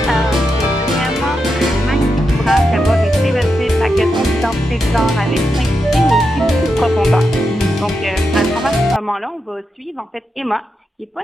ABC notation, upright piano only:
X:1
M:4/4
L:1/8
Q:"Swing" 1/4=214
K:Cmix
V:1 name="Upright piano"
z8 | z4 z [F,A,=B,D]3 | z3 [B,CDEG] z4 | z4 z [A,C_EFG]3 |
z3 [B,CDEG] z [B,CDEG] z2 | z4 z [B,CDEG]3 | z4 [A,C_EFG] z3 | z3 [A,C_EFG] z4 |]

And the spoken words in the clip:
Ah, c'est vraiment un magnifique ouvrage qui aborde les stéréotypes, la question d'identité de genre avec simplicité, mais aussi beaucoup de profondeur. Hmm. Donc, euh, à travers ce roman-là, on va suivre en fait Emma, qui n'est pas